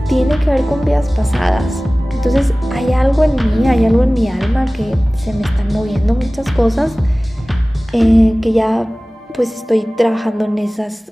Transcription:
Already playing: sub bass A1, ambient pad C5 D5 G5 A5 B5 E6, sub drop
0.06 open hi-hat, tambourine
0.14 ambient pad G5
0.19 synth stab G3 A3 C4 E4, tambourine
0.31 kick, clap, tambourine, high conga
0.57 synth stab G3 A3 C4 E4, finger snap, open hi-hat, tambourine
0.71 tambourine, high conga
0.83 kick, tambourine
0.89 ambient pad B5
0.96 low conga
1.08 sub bass C2, open hi-hat, tambourine
1.22 tambourine, high conga, low conga
1.34 kick, clap
1.48 sub bass A1, synth stab G3 A3 C4 E4
1.59 sub bass E2, synth stab G3 A3 C4 E4, open hi-hat, tambourine, high conga
1.74 tambourine
1.85 sub bass A1, kick
1.99 high conga
2.11 finger snap, open hi-hat, tambourine
2.25 synth stab G3 A3 C4 E4, tambourine
2.36 kick, clap, tambourine, high conga
2.62 synth stab G3 A3 C4 E4, open hi-hat, tambourine
2.76 tambourine, high conga
2.88 sub bass A1, kick, tambourine
3.01 sub bass A1, low conga
3.13 open hi-hat, tambourine
3.27 sub bass E1, tambourine, high conga, low conga
3.39 kick, clap, tambourine
3.53 sub bass A2, synth stab G3 A3 C4 E4
3.64 sub bass C2, synth stab F3 C4 D4 E4, open hi-hat, tambourine, high conga
3.78 finger snap, tambourine
3.90 ambient pad D4 E5 F5 C6, kick, tambourine
4.03 high conga
4.16 open hi-hat, tambourine
4.30 tambourine
4.42 kick, clap, tambourine, high conga
4.67 finger snap, open hi-hat, tambourine
4.81 tambourine, high conga
4.93 kick, tambourine
5.06 low conga
5.18 ambient pad C6, open hi-hat, tambourine
5.32 tambourine, high conga, low conga
5.44 kick, clap, tambourine
5.70 open hi-hat, tambourine, high conga
5.83 tambourine
5.95 kick, tambourine
6.10 high conga
6.21 finger snap, open hi-hat, tambourine
6.35 tambourine
6.47 kick, clap, tambourine, high conga
6.72 open hi-hat, tambourine
6.86 tambourine, high conga
6.98 kick, tambourine
7.12 low conga
7.24 open hi-hat, tambourine
7.37 tambourine, high conga, low conga
7.49 kick, clap, tambourine
7.75 open hi-hat, tambourine, high conga
7.89 finger snap, tambourine
8.00 sub bass A1, synth stab G3 A3 C4 E4, ambient pad D5, snare, clap, floor tom
8.09 ambient pad G5
8.17 ambient pad C6

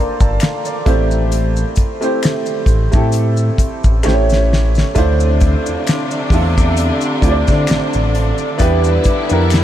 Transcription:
Already playing: upright piano A#3 D4 F4 A4 C5 D5 A#5 C6
0.20 analog synth bass G1, upright piano A5, kick, maracas
0.40 upright piano F5, finger snap, snare, closed hi-hat, maracas
0.65 upright piano D5, maracas
0.86 analog synth bass A1, upright piano A3 C4 E4 G4 C5, kick, closed hi-hat
1.11 maracas
1.32 closed hi-hat, maracas
1.56 maracas
1.76 kick, closed hi-hat, maracas
2.01 upright piano A3 C4 E4 G4 C5, maracas
2.23 finger snap, snare, closed hi-hat, maracas
2.46 maracas
2.66 analog synth bass A1, kick, closed hi-hat, maracas
2.92 analog synth bass A2, upright piano A3 C4 E4 G4 A4, kick, maracas
3.12 closed hi-hat, maracas
3.37 maracas
3.58 analog synth bass A1, kick, closed hi-hat, maracas
3.84 analog synth bass A1, kick, maracas
4.03 analog synth bass A1, upright piano A3 C#4 E4 G4 C5, finger snap, maracas
4.08 snare
4.13 upright piano C#5
4.30 snare, maracas
4.53 snare
4.75 snare, maracas
4.95 analog synth bass D2, string section C3 D3 D4, upright piano A3 D4 E4 F4 C5, kick, closed hi-hat, maracas
5.20 maracas
5.40 kick, closed hi-hat, maracas
5.66 analog synth bass E2, maracas
5.87 finger snap, snare, closed hi-hat, maracas
6.11 maracas
6.30 analog synth bass E2, upright piano A3 D4 E4 F4, kick, open hi-hat, maracas
6.34 upright piano A4
6.58 kick, maracas
6.77 closed hi-hat, maracas
7.01 maracas
7.21 analog synth bass D2, upright piano A3 D4 E4 F4 C5, kick, closed hi-hat, maracas
7.31 upright piano D5
7.47 analog synth bass D3, kick, maracas
7.51 snare
7.67 analog synth bass A1, finger snap, snare, closed hi-hat, maracas
7.93 analog synth bass A1, maracas
8.15 closed hi-hat
8.38 maracas
8.58 analog synth bass E2, string section D3 G3 E4, upright piano B3 D4 E4 G4 B4, kick, closed hi-hat, maracas
8.84 maracas
9.04 kick, closed hi-hat, maracas
9.29 analog synth bass F2, upright piano B3 D4 E4 G4 A#4, maracas
9.50 finger snap, snare, closed hi-hat, maracas

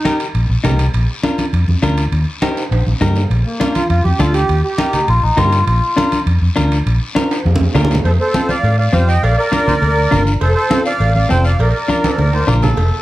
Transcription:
Already playing: accordion D#4
0.05 clean electric guitar D#4 G4 A#4, high conga, high timbale, short guiro
0.20 high timbale, short guiro
0.35 fingered electric bass A#1, high conga, high timbale, long guiro
0.49 fingered electric bass A#1
0.64 fingered electric bass C2, clean electric guitar D#4 G4 A#4, high conga, low conga, high timbale, low timbale, short guiro
0.79 high timbale, short guiro
0.94 fingered electric bass A#1, high conga, high timbale, long guiro
1.23 clean electric guitar D4 F4 A#4, high conga, high timbale, short guiro
1.38 high conga, high timbale, short guiro
1.53 fingered electric bass F2, high conga, high timbale, long guiro
1.68 fingered electric bass F2, high conga
1.82 fingered electric bass D2, clean electric guitar D4 F4 A#4, high conga, high timbale, short guiro
1.97 high timbale, short guiro
2.12 fingered electric bass D#2, high conga, high timbale, long guiro
2.42 clean electric guitar D#4 G4 A#4, high conga, high timbale, short guiro
2.57 high timbale, short guiro
2.71 fingered electric bass A#1, high conga, high timbale, long guiro
2.86 fingered electric bass A#1, high conga
3.01 fingered electric bass G2, clean electric guitar D#4 G4 A#4, high conga, low conga, low timbale, short guiro
3.16 low timbale, short guiro
3.30 fingered electric bass A#1, high conga, high timbale, long guiro
3.46 accordion A#3
3.60 clean electric guitar D4 F4 A#4, high conga, high timbale, short guiro
3.74 accordion F4, high conga, high timbale, short guiro
3.89 fingered electric bass F2, accordion F4, high conga, high timbale, long guiro
4.04 fingered electric bass F2, accordion G4, high conga
4.19 fingered electric bass D2, clean electric guitar D4 F4 A4, accordion F4, high conga, high timbale, short guiro
4.34 accordion G4, high timbale, short guiro
4.49 fingered electric bass D#2, high conga, high timbale, long guiro
4.64 accordion G4
4.78 clean electric guitar D#4 G4 A#4, high conga, high timbale, short guiro
4.93 melodica D#4, low conga, high timbale, short guiro
5.08 fingered electric bass A#1, melodica F4, high conga, high timbale, long guiro
5.22 fingered electric bass A#1, melodica D#4
5.37 fingered electric bass G2, clean electric guitar D#4 G4 A#4, melodica F4, high conga, low conga, high timbale, low timbale, short guiro
5.53 high timbale, short guiro
5.66 fingered electric bass A#1, melodica F4, high conga, high timbale, long guiro
5.97 clean electric guitar D4 F4 A#4, high conga, high timbale, short guiro
6.12 high conga, high timbale, short guiro
6.26 fingered electric bass F2, high conga, high timbale, long guiro
6.42 fingered electric bass F2
6.56 fingered electric bass D2, clean electric guitar D4 F4 A#4, high conga, high timbale, short guiro
6.72 high timbale, short guiro
6.86 fingered electric bass A#1, high conga, high timbale, long guiro
7.15 clean electric guitar D4 F4 A#4, high conga, high timbale, short guiro
7.31 high timbale, short guiro
7.45 fingered electric bass F2, high conga, low timbale, long guiro
7.56 high conga
7.61 fingered electric bass F2, low timbale
7.75 fingered electric bass D2, clean electric guitar D4 F4 A#4, low conga, low timbale, short guiro
7.85 low conga
7.91 low timbale, short guiro
7.95 low conga
8.04 fingered electric bass F2, accordion A4 C5, cowbell, high conga, long guiro
8.20 accordion A4 C5
8.34 clean electric guitar C4 F4 A4, high conga, short guiro
8.49 accordion D5 F5, high conga, short guiro
8.63 fingered electric bass A2, cowbell, high conga, long guiro
8.78 accordion D5 F5
8.93 fingered electric bass F2, clean electric guitar C4 F4 G4, accordion C5 F5, high conga, short guiro
9.07 accordion D#5 G5, short guiro
9.22 fingered electric bass A#1, accordion D5 F5, cowbell, high conga, long guiro
9.37 accordion A#4 D5
9.52 clean electric guitar D4 F4 A#4, high conga, short guiro
9.67 melodica C5, high conga, low conga, short guiro
9.82 fingered electric bass D2, melodica A#4, cowbell, high conga, long guiro
10.11 fingered electric bass G1, clean electric guitar D4 F4 A#4, melodica A#4, high conga, low conga, short guiro
10.27 short guiro
10.40 fingered electric bass F1, accordion A4 C5, cowbell, high conga, long guiro
10.54 accordion A4 C5
10.70 clean electric guitar C4 F4 A4, high conga, short guiro
10.85 accordion D5 F5, short guiro
11.00 fingered electric bass A1, cowbell, high conga, long guiro
11.15 accordion D5 F5, high conga
11.29 fingered electric bass F1, clean electric guitar C4 F4 A4, accordion C5 G5, high conga, short guiro
11.44 accordion D5 F5, short guiro
11.59 fingered electric bass A#1, accordion A#4 D5, cowbell, high conga, long guiro
11.88 clean electric guitar D4 F4 A#4, melodica A#4, high conga, short guiro
12.04 melodica A4, high conga, high timbale, short guiro
12.18 fingered electric bass D2, melodica A#4, cowbell, low conga, long guiro
12.33 melodica C5, high timbale
12.47 fingered electric bass A#1, clean electric guitar D4 F4 A#4, melodica D5, low conga, short guiro
12.62 melodica A4, low conga, low timbale, short guiro
12.77 fingered electric bass F1, cowbell, high conga, long guiro

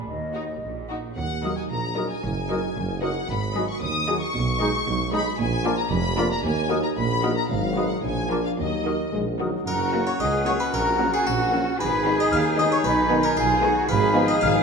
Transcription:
0.07 cello section D#2, double bass section D#2, flute D#5
0.34 viola section D#4, violin section F#4 A#4
0.63 double bass section A#1, cello section A#2
0.89 viola section D#4, violin section F#4 A#4
1.17 tuba D#2, cello section D#2, double bass section D#2, violin section F#5
1.43 viola section F#3 D#4, french horn section A#3 D#4, clarinet F#4, violin section A#4 D#5, cor anglais A#4, flute D#6
1.57 violin section G#5
1.71 tuba A#1, double bass section A#1, cello section A#2, violin section A#5
1.97 viola section F#3 D#4, french horn section A#3 D#4, clarinet F#4, violin section A#4 D#5, cor anglais A#4, flute D#6
2.11 violin section G#5
2.24 tuba F#1, double bass section F#1, cello section F#2
2.49 viola section F#3 D#4, french horn section A#3 D#4, clarinet F#4, violin section A#4 D#5, cor anglais A#4, flute D#6
2.76 tuba F#1, double bass section F#1, cello section F#2
3.02 viola section F#3 D#4, french horn section A#3 D#4, clarinet F#4, violin section A#4 D#5 F#5, cor anglais A#4, flute D#6
3.29 tuba G#1, double bass section G#1, cello section G#2, violin section B5
3.55 french horn section F#3 D#4, viola section F#3 D#4, clarinet F#4, violin section G#4 D#5, cor anglais G#4, flute D#6
3.69 violin section C#6
3.82 tuba D#2, cello section D#2, double bass section D#2, violin section D#6
4.08 viola section F#3 D#4, french horn section F#3 D#4, clarinet F#4, violin section G#4 D#5, cor anglais G#4, flute D#6
4.21 violin section C#6
4.34 tuba B1, double bass section B1, cello section B2
4.60 viola section G#3 D#4, french horn section G#3 D#4, clarinet D#4, violin section G#4 D#5, cor anglais G#4, flute D#6
4.87 tuba B1, double bass section B1, cello section B2
5.13 french horn section G#3 D#4, viola section G#3 D#4, clarinet D#4, cor anglais G#4, violin section G#4 D#5 B5, flute D#6
5.39 tuba A#1, double bass section A#1, cello section A#2, violin section G#5
5.65 french horn section F3 D4, viola section A#3 D4, clarinet F4, violin section F4 A#4, cor anglais A#4, flute D6
5.79 violin section A#5
5.91 tuba F1, double bass section F1, cello section F2, violin section B5
6.17 french horn section F3 D4, viola section A#3 D4, clarinet F4, violin section F4 A#4, cor anglais A#4, flute D6
6.32 violin section A#5
6.44 tuba D#2, cello section D#2, double bass section D#2, violin section G#5
6.70 french horn section F#3 D#4, viola section A#3 D#4, clarinet F#4, violin section F#4 A#4, cor anglais A#4, flute D#6
6.83 violin section A#5
6.96 tuba A#1, double bass section A#1, cello section A#2, violin section B5
7.22 french horn section F#3 D#4, viola section A#3 D#4, violin section F#4 A#4, clarinet F#4, cor anglais A#4, flute D#6
7.36 violin section A#5
7.49 tuba G#1, double bass section G#1, cello section G#2, french horn section F#3 D#4, violin section F5
7.76 viola section G#3 D#4, violin section F#4 B4, clarinet F#4, cor anglais B4, flute D#6
7.90 violin section F#5
8.03 tuba A#1, double bass section A#1, cello section A#2, french horn section F3 D4, violin section G#5
8.30 viola section F3 D4, violin section F4 A#4, clarinet F4, cor anglais A#4, flute D6
8.45 violin section F5
8.58 tuba D#2, cello section D#2, double bass section D#2, french horn section F#3 D#4, violin section D#5
8.85 viola section D#3 D#4, violin section F#4 A#4, clarinet F#4, cor anglais A#4, flute D#6
9.12 tuba A#1, double bass section A#1, cello section A#2, french horn section G#3
9.39 viola section D#3 D#4, french horn section F#3, violin section F#4 A#4, clarinet F#4, cor anglais A#4, flute D#6
9.67 tuba F#1, double bass section F#2, clarinet C#4, cello section F#4, violin section A#4, harpsichord A#4, cor anglais F#5, flute A#5
9.92 french horn section F#3 F#4, viola section A#3 C#4, violin section F#4 A#4
10.07 harpsichord C#5, violin section C#5, flute C#6
10.20 tuba C#2, double bass section C#2, cello section G#4, harpsichord D#5, violin section D#5, flute D#6
10.46 french horn section F#3 F#4, viola section A#3 C#4, violin section F#4 A#4 C#5, harpsichord C#5, flute C#6
10.60 harpsichord B4, violin section B4, flute B5
10.73 tuba A#1, double bass section A#1, cello section F#4, violin section A#4, harpsichord A#4, flute A#5
10.99 french horn section F#3 F#4, viola section A#3 C#4, violin section F#4
11.13 violin section G#4, harpsichord G#4, flute G#5
11.25 tuba A#1, double bass section A#1, violin section F#4, harpsichord F#4, flute F#5
11.52 french horn section F#3 F#4, viola section A#3 C#4, violin section F#4
11.79 tuba G#1, double bass section G#1, clarinet D#4, cello section G#4, violin section B4, harpsichord B4, cor anglais G#5, flute B5
12.05 viola section D#3 B3, french horn section G#3 D#4, violin section D#4 G#4
12.19 violin section D#5, harpsichord D#5, flute D#6
12.32 double bass section D#2, tuba D#2, violin section F5, harpsichord F5, flute F6
12.58 viola section D#3 B3, french horn section G#3 D#4, violin section D#4 G#4 D#5, harpsichord D#5, flute D#6
12.71 violin section C#5, harpsichord C#5, flute C#6
12.84 tuba B1, double bass section B1, cello section D#4, violin section B4, harpsichord B4, flute B5
13.10 viola section D#3 B3, french horn section G#3 D#4, violin section D#4 G#4
13.23 harpsichord A#4, violin section A#4, flute A#5
13.36 tuba B1, double bass section B1, cello section F4, violin section G#4, harpsichord G#4, flute G#5
13.63 viola section D#3 B3, french horn section G#3 D#4, violin section D#4 G#4, cello section F#4
13.89 tuba G#1, double bass section G#1, french horn section F3 D#4, clarinet D#4, cello section G#4, harpsichord B4, violin section B4, cor anglais F5, flute B5
14.15 viola section F3 B3, violin section D#4 F4
14.28 violin section D#5, harpsichord D#5, flute D#6
14.41 tuba G#1, double bass section G#1, harpsichord F5, violin section F5, flute F6

